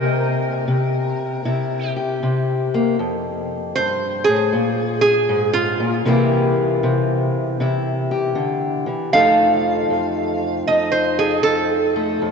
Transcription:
0.00 0.66 C3 medium
0.00 1.93 A#4 medium
0.68 1.44 C3 medium
1.45 2.21 C3 medium
1.45 2.95 E4 medium
1.96 2.96 G4 medium
2.23 2.96 C3 medium
2.74 2.96 A#3 medium
2.99 3.76 F2 medium
3.76 4.27 G2 medium
3.76 4.25 C5 medium
4.24 4.53 A2 medium
4.24 5.00 G#4 medium
4.53 5.79 A#2 medium
5.01 5.52 G#4 medium
5.29 5.80 G#2 medium
5.53 5.95 F4 medium
5.80 6.05 A#2 medium
6.05 6.82 C3 medium
6.05 8.85 E3 medium
6.05 9.10 A#3 medium
6.05 7.60 E4 medium
6.05 8.10 G4 medium
6.83 7.59 C3 medium
7.60 8.35 C3 medium
7.60 9.11 E4 medium
8.11 9.10 G4 medium
8.35 8.87 D3 medium
8.86 9.12 E3 medium
9.13 9.90 F2 medium
9.13 12.31 F3 medium
9.13 11.95 A3 medium
9.13 10.68 D#4 medium
9.13 11.18 A4 medium
9.13 10.62 F5 loud
9.90 10.67 F2 medium
10.67 11.45 F2 medium
10.67 12.25 D#4 medium
10.67 10.92 D#5 medium
10.92 11.17 C5 medium
11.19 11.43 G#4 medium
11.19 12.31 A4 medium
11.43 12.21 F2 medium
11.43 12.31 A4 medium
11.96 12.31 A3 medium
12.22 12.31 F2 medium

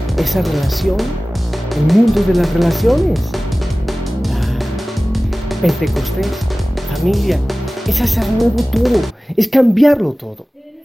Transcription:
0.09 0.28 D#1 loud
0.09 kick loud
0.09 open hi-hat medium
0.18 snare loud
0.27 0.47 G#1 medium
0.27 open hi-hat medium
0.45 0.53 A#1 medium
0.45 snare soft
0.45 open hi-hat medium
0.54 snare soft
0.63 1.19 D#1 loud
0.63 kick loud
0.63 open hi-hat medium
0.72 snare medium
0.81 kick medium
0.81 open hi-hat medium
0.99 snare loud
0.99 open hi-hat medium
1.17 1.88 A#1 medium
1.35 kick loud
1.35 open hi-hat medium
1.53 snare loud
1.53 open hi-hat medium
1.71 snare loud
1.71 open hi-hat medium
1.89 snare loud
1.89 open hi-hat medium
2.08 2.63 D#1 loud
2.08 open hi-hat medium
2.17 snare loud
2.17 open hi-hat medium
2.35 open hi-hat medium
2.44 snare loud
2.44 open hi-hat medium
2.62 2.97 A#1 medium
2.62 snare loud
2.62 open hi-hat medium
2.71 snare medium
2.71 open hi-hat medium
2.75 snare medium
2.75 open hi-hat medium
2.80 kick loud
2.80 open hi-hat medium
2.89 snare soft
2.98 3.06 D#1 loud
2.98 kick medium
2.98 open hi-hat medium
3.16 3.36 A#1 loud
3.16 kick medium
3.16 open hi-hat medium
3.34 3.45 D#1 loud
3.34 snare loud
3.34 open hi-hat medium
3.43 3.51 A#1 loud
3.52 4.08 F1 loud
3.52 kick loud
3.52 open hi-hat medium
3.61 snare medium
3.70 kick medium
3.70 open hi-hat medium
3.88 snare loud
3.88 open hi-hat medium
4.06 4.77 C2 medium
4.06 open hi-hat medium
4.24 kick loud
4.24 open hi-hat medium
4.43 kick loud
4.43 open hi-hat medium
4.61 snare loud
4.61 open hi-hat medium
4.79 snare soft
4.79 open hi-hat medium
4.88 snare soft
4.97 5.53 F1 loud
4.97 kick loud
4.97 open hi-hat medium
5.15 kick medium
5.15 open hi-hat medium
5.24 kick medium
5.33 snare loud
5.33 open hi-hat medium
5.51 5.86 C2 medium
5.51 snare loud
5.51 open hi-hat medium
5.69 snare loud
5.69 open hi-hat medium
5.87 6.07 F1 loud
5.87 kick loud
5.87 open hi-hat medium
5.96 snare loud
6.05 6.25 A#1 medium
6.05 open hi-hat medium
6.23 6.32 C2 medium
6.23 snare soft
6.23 open hi-hat medium
6.32 snare soft
6.41 6.97 F1 loud
6.41 kick loud
6.41 open hi-hat medium
6.50 snare medium
6.59 kick medium
6.59 open hi-hat medium
6.77 snare loud
6.77 open hi-hat medium
6.95 7.66 C2 medium
6.95 open hi-hat medium
7.13 kick loud
7.13 open hi-hat medium
7.32 kick medium
7.32 open hi-hat medium
7.50 snare loud
7.50 open hi-hat medium
7.68 snare soft
7.68 open hi-hat medium
7.77 snare soft
7.86 8.42 F1 loud
7.86 kick loud
7.86 open hi-hat medium
8.04 kick loud
8.04 open hi-hat medium
8.13 kick medium
8.22 snare loud
8.22 open hi-hat medium
8.40 8.75 C2 medium
8.40 open hi-hat medium
8.58 open hi-hat medium
8.76 8.84 F1 loud
8.76 kick loud
8.76 open hi-hat medium
8.85 snare loud
8.94 9.11 C2 medium
8.94 snare loud
8.94 open hi-hat medium
9.03 snare loud
9.03 open hi-hat medium

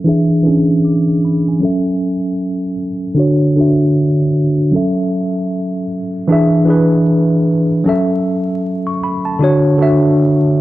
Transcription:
0.04 0.38 E3 medium
0.04 0.38 D4 medium
0.04 0.39 G#4 medium
0.09 0.40 E5 medium
0.43 1.29 E3 medium
0.43 1.30 D4 medium
0.43 1.31 G#4 medium
0.48 1.32 C#4 medium
0.85 1.21 D6 medium
1.25 1.46 B5 medium
1.48 1.84 G#5 medium
1.60 2.74 F#3 medium
1.60 2.74 C#4 medium
1.60 2.75 A4 medium
1.65 2.76 E5 medium
3.14 3.49 D3 medium
3.14 3.50 D4 medium
3.14 3.50 F#4 medium
3.19 3.51 C#5 medium
3.56 4.41 D3 medium
3.56 4.42 D4 medium
3.56 4.43 F#4 medium
3.61 4.44 E5 medium
4.71 5.85 F#3 medium
4.71 5.86 C#4 medium
4.71 5.87 A4 medium
4.76 5.88 E5 medium
6.28 6.61 E3 medium
6.28 6.62 D4 medium
6.28 6.63 G#4 medium
6.32 6.64 E5 medium
6.65 7.52 E3 medium
6.65 7.53 D4 medium
6.65 7.54 G#4 medium
6.70 7.54 B4 medium
7.84 8.98 F#3 medium
7.84 8.98 C#4 medium
7.84 8.99 A4 medium
7.89 9.00 E5 medium
8.87 9.01 C#6 medium
9.04 9.25 B5 medium
9.25 9.62 A5 medium
9.39 9.73 D3 medium
9.39 9.74 D4 medium
9.39 9.74 F#4 medium
9.44 9.75 C#5 loud
9.78 10.60 D3 medium
9.78 10.60 D4 medium
9.78 10.60 F#4 medium
9.82 10.60 E5 medium

